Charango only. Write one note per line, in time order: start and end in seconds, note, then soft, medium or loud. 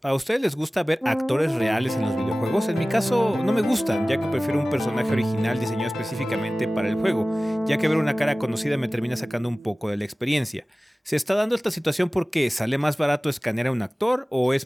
1.60 1.74 E4 medium
1.60 1.74 A4 medium
1.60 1.73 C5 medium
1.60 1.74 E5 medium
1.60 1.72 A5 medium
1.74 1.87 E4 soft
1.74 1.87 C5 soft
1.74 1.88 A5 soft
1.88 2.03 E4 medium
1.88 2.02 C5 medium
1.88 2.03 E5 soft
1.88 2.02 A5 medium
2.03 2.16 E4 soft
2.03 2.16 C5 soft
2.03 2.17 A5 soft
2.16 2.30 E4 medium
2.16 2.30 C5 medium
2.16 2.31 E5 soft
2.16 2.30 A5 medium
2.31 2.45 E4 medium
2.31 2.44 A4 soft
2.31 2.45 C5 medium
2.31 2.44 E5 medium
2.31 2.45 A5 medium
2.46 2.60 E4 medium
2.46 2.61 A4 medium
2.46 2.59 C5 medium
2.46 2.60 E5 medium
2.46 2.59 A5 medium
2.60 2.74 E4 soft
2.60 2.75 C5 soft
2.60 2.75 A5 soft
2.75 2.90 E4 medium
2.75 2.90 G4 medium
2.75 2.89 C5 medium
2.75 2.90 E5 medium
2.75 2.88 G5 medium
2.90 3.05 E4 soft
2.90 3.05 C5 soft
2.90 3.04 G5 soft
3.05 3.19 E4 medium
3.05 3.18 C5 medium
3.05 3.19 E5 medium
3.05 3.17 G5 medium
3.18 3.33 E4 soft
3.18 3.33 C5 soft
3.18 3.33 G5 soft
3.33 3.48 E4 medium
3.33 3.47 C5 medium
3.33 3.48 E5 medium
3.33 3.47 G5 medium
3.48 3.62 E4 medium
3.48 3.61 G4 soft
3.48 3.63 C5 medium
3.48 3.62 E5 medium
3.48 3.62 G5 medium
3.63 3.77 E4 medium
3.63 3.77 G4 medium
3.63 3.77 C5 medium
3.63 3.77 E5 medium
3.63 3.76 G5 medium
3.78 3.92 E4 soft
3.78 3.92 C5 soft
3.78 3.91 G5 medium
3.92 4.07 G4 medium
3.92 4.07 B4 medium
3.92 4.07 D5 medium
3.92 4.07 G5 medium
3.92 4.06 B5 medium
4.07 4.21 B4 soft
4.07 4.21 D5 soft
4.07 4.21 B5 soft
4.22 4.36 B4 medium
4.22 4.35 D5 medium
4.22 4.36 G5 medium
4.22 4.35 B5 medium
4.36 4.49 B4 soft
4.36 4.49 D5 soft
4.36 4.50 B5 soft
4.50 4.64 B4 medium
4.50 4.64 D5 medium
4.50 4.65 G5 medium
4.50 4.64 B5 medium
4.65 4.78 G4 soft
4.65 4.78 B4 medium
4.65 4.79 D5 medium
4.65 4.78 G5 soft
4.65 4.79 B5 medium
4.79 4.94 G4 medium
4.79 4.94 B4 medium
4.79 4.93 D5 medium
4.79 4.94 G5 medium
4.79 4.93 B5 medium
4.94 5.09 B4 soft
4.94 5.09 D5 soft
4.94 5.08 B5 soft
5.09 5.23 E4 medium
5.09 5.22 A4 medium
5.09 5.23 C5 medium
5.09 5.23 E5 medium
5.09 5.21 A5 medium
5.22 5.37 E4 soft
5.22 5.37 A4 soft
5.22 5.37 A5 soft
5.37 5.52 E4 soft
5.37 5.51 A4 medium
5.37 5.52 E5 medium
5.37 5.50 A5 medium
5.51 5.64 E4 soft
5.51 5.64 A4 soft
5.51 5.65 A5 soft
5.65 5.79 E4 medium
5.65 5.79 A4 medium
5.65 5.80 E5 medium
5.65 5.78 A5 medium
5.80 5.93 E4 medium
5.80 5.93 A4 medium
5.80 5.93 C5 soft
5.80 5.93 E5 medium
5.80 5.94 A5 medium
5.94 6.08 E4 medium
5.94 6.07 A4 medium
5.94 6.10 C5 medium
5.94 6.10 E5 medium
5.94 6.07 A5 medium
6.08 6.25 E4 soft
6.08 6.24 A4 soft
6.08 6.22 A5 soft
6.19 9.69 C5 medium
6.19 9.73 E5 medium
6.26 9.76 E4 medium
6.26 9.80 A4 medium
6.33 9.83 A5 medium